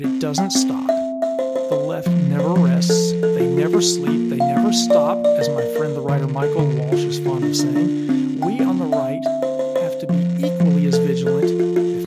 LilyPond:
\new Staff \with { instrumentName = "Kalimba" } { \time 12/8 \key c \mixolydian \tempo 4. = 119 << { r4 g''4. r4 e''4 c''4. | r4 c''4. r4 a'4 f'4. | r4 f''4. r4 d''4 bes'4. | r4 a'4. r4 f'4 d'4. |
r4 g''4. r4 e''4 c''4. | r4 c''4. r4 a'4 f'4. | } \\ { c'4 r8 c'4 e''4 r8 c''4 c''4 | f4 r8 f4 a'4 r8 f'4 f'4 | bes4 r8 bes4 d''4 r8 bes'4 bes'4 | d4 r8 d4 f'4 r8 d'4 d'4 |
c'4 r8 c'4 e''4 r8 c''4 c''4 | f4 r8 f4 a'4 r8 f'4 f'4 | } >> }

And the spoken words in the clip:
it doesn't stop. The left never rests, they never sleep, they never stop, as my friend the writer Michael Walsh is fond of saying. We on the right have to be equally as vigilant, if